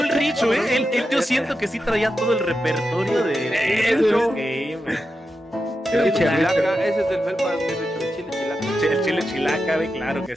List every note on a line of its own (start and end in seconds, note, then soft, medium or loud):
0.11 0.69 E2 medium
0.11 0.39 E5 medium
0.39 0.67 D5 medium
0.67 1.18 A3 soft
0.67 0.92 C5 medium
0.72 1.18 C4 soft
0.72 1.19 E4 soft
0.92 0.99 B4 soft
0.98 1.06 A4 medium
1.30 1.87 E2 medium
1.89 2.36 B2 soft
1.89 2.36 G#3 soft
1.89 2.36 E4 medium
2.18 2.67 C5 loud
2.49 3.05 B2 medium
2.68 2.76 C5 medium
2.76 3.07 B4 medium
3.07 3.55 E3 soft
3.07 3.55 B3 soft
3.07 3.55 E4 medium
3.07 3.34 G#4 medium
3.34 5.47 A4 medium
3.67 4.26 A2 medium
4.28 4.77 A3 soft
4.28 4.77 C4 soft
4.28 4.77 E4 soft
4.89 5.51 E2 medium
5.52 6.03 A3 soft
5.52 6.04 C4 soft
5.52 6.04 E4 soft
5.86 6.48 E5 medium
6.16 8.54 A2 medium
6.46 6.76 E3 soft
6.46 7.35 C#5 medium
6.77 7.07 E4 soft
7.07 7.37 E3 soft
7.39 7.68 C#4 medium
7.39 7.59 B4 medium
7.60 7.68 B4 medium
7.69 7.98 E3 soft
7.69 8.00 A4 medium
8.00 8.29 E4 soft
8.00 8.08 B4 medium
8.29 8.58 C#4 medium
8.29 8.59 A4 medium
8.59 10.26 A2 medium
8.59 9.08 G#4 medium
8.89 9.18 F#3 medium
9.08 9.20 F#4 medium
9.19 9.47 A3 medium
9.19 9.48 F#4 medium
9.48 9.77 F#3 medium
9.48 10.26 A4 loud
9.78 10.06 A3 medium
10.07 10.26 F#3 soft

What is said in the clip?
el Richo, ¿eh? Él, él- yo siento que sí traía todo el repertorio de, de Gamer. El chilaca, ese es del Felpas, mi richo, el chile chilaca. El chile chilaca, güey, claro que